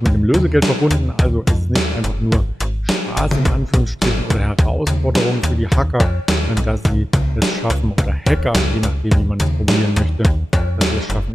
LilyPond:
<<
  \new Staff \with { instrumentName = "FM bass" } { \clef bass \time 4/4 \key ees \minor \tempo 4 = 106 ees,8 ees,8. r16 ees,8 ees,8 f,8 ees,8 ges,,8 | aes,,8 aes,,8. r16 aes,,8 aes,,8 bes,,8 aes,,8 des,8 | ees,8 ees,8. r16 ees,8 ees,8 f,8 ees,8 ces,8 | des,8 des,8. r16 des,8 des,8 ees,8 des,8 des,8 |
ees,8 ees,8. r16 ees,8 ees,8 f,8 ees,8 ges,,8 | }
  \new DrumStaff \with { instrumentName = "Drums" } \drummode { \time 4/4 <hh bd>8 <hh toml>8 <hh sn>8 hh8 <hh bd>8 <hh bd>8 <hh sn>8 hh8 | <hh bd>8 hh8 <hh sn>8 hh16 toml16 <hh bd>8 <hh bd>8 <hh sn>8 <hh bd>8 | <hh bd>8 <hh toml>8 <hh sn>8 hh8 <hh bd>8 <cb hh bd>8 <hh sn>8 hh8 | <hh bd>8 <hh bd toml>8 <hh sn>8 hh8 <hh bd>8 <cb hh bd>8 <hh sn>8 hh8 |
<hh bd>8 <hh toml>8 <hh sn>8 hh8 <hh bd>8 <cb hh bd>8 <hh sn>8 hh8 | }
>>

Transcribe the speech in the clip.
mit dem Lösegeld verbunden. Also es ist nicht einfach nur Spaß in Anführungsstrichen oder Herausforderungen für die Hacker, äh, dass sie es schaffen oder Hacker, je nachdem, wie man es formulieren möchte, dass sie es schaffen,